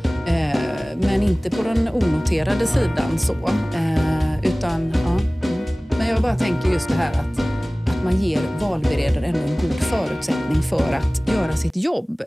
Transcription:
<<
  \new Staff \with { instrumentName = "Grand piano" } { \time 4/4 \key ees \minor \tempo 4 = 123 << { r1 | r1 | r4 <ges' d''>8 <ges' ees''>4 r4. | r1 |
r1 | r1 | } \\ { <ees' ges' bes'>8 r8 <ees' ges' bes'>8 r8 <dis' fis' b'>8 r8 <dis' fis' b'>8 r8 | <ees' ges' bes'>8 r8 <ees' ges' bes'>8 <d' f' a' bes'>4 r8 <d' f' bes'>8 r8 | <ees' ges' bes'>8 r4. <dis' fis' b'>8 r8 <dis' fis' b'>8 r8 | <ees' ges' bes'>8 r8 <ees' ges' bes'>8 <d' f' a' bes'>4 r8 <d' f' bes'>8 r8 |
<ees' ges' bes'>8 r8 <ees' ges' bes'>8 r8 <dis' fis' b'>8 r8 <dis' fis' b'>8 r8 | <ees' ges' bes'>16 r16 <ees' ges' bes'>16 r16 <ees' ges' bes'>8 r8 <ees' ges' bes'>8 r8 <ees' ges' bes'>8 r8 | } >> }
  \new Staff \with { instrumentName = "Upright bass" } { \clef bass \time 4/4 \key ees \minor bes,,8. aes,,8. bes,,8 b,,8 dis,8 d,16 r16 d,8 | ees,8. ces,8. bes,,8 aes,,8 bes,,8 aes,,8 a,,8 | bes,,8. aes,,8. bes,,8 b,,8 dis,8. r16 d,16 d,16 | ees,8. ces,8. bes,,8 aes,,8 bes,,8 aes,,8 a,,8 |
bes,,8. aes,,8. bes,,8 b,,8 dis,8. r16 d,16 d,16 | r8. des,8. ces,8 bes,,8 ces,8 bes,,8 d,8 | }
  \new DrumStaff \with { instrumentName = "Drums" } \drummode { \time 4/4 <hh bd sn>8 <hh bd>8 <hh sn>8 hh8 <hh bd sn>16 hh16 <hh bd>8 <hh sn>8 <hh bd sn>8 | <hh bd sn>8 <hh bd>8 <hh sn>16 hh16 <hh bd>8 <hh sn>16 hh16 <hh bd>8 <hh sn>8 hh8 | <hh bd sn>8 <hh bd>8 <hh sn>8 hh8 <hh bd sn>16 hh16 <hh bd>8 <hh sn>8 hh8 | <hh bd sn>8 <hh bd>8 <hh sn>8 <hh bd>8 <hh sn>16 hh16 <hh bd>8 <hh sn>8 <hh sn>8 |
<hh bd sn>8 <hh bd>8 <hh sn>8 hh8 <hh bd sn>8 <hh bd>8 sn16 sn16 sn16 sn16 | <cymc bd sn>8 hh8 <hh sn>8 <hh bd>8 <hh bd sn>16 hh16 <hh bd>8 <hh sn>8 <hh sn>8 | }
>>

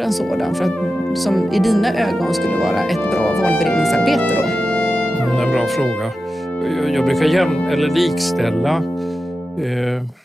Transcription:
<<
  \new Staff \with { instrumentName = "Flugelhorn" } { \time 6/8 \key f \major \tempo 4. = 76 a'4 d''8 c''4 a'8 | g'4 bes'8 c''4. | d''4 g''8 f''4 e''8 | f''4. c''4. |
a'2.~ | a'2. | }
  \new Staff \with { instrumentName = "Trumpet" } { \time 6/8 \key f \major a'4 d''8 c''4 a'8 | g'4 bes'8 c''4. | d''4 g''8 f''4 e''8 | f''4. c''4. |
a'2.~ | a'2. | }
  \new Staff \with { instrumentName = "French horn" } { \time 6/8 \key f \major c'4. c'4. | bes4. bes4. | a4. bes4. | a4. bes4 r8 |
c'2.~ | c'2. | }
  \new Staff \with { instrumentName = "Euphonium" } { \clef bass \time 6/8 \key f \major f4. f4. | e4. e4. | f4. g4. | f4. e4 r8 |
f2.~ | f2. | }
  \new Staff \with { instrumentName = "Bass trombone" } { \clef bass \time 6/8 \key f \major f,2.~ | f,2. | d,4. bes,,4. | c,2~ c,8 r8 |
f,2.~ | f,2. | }
>>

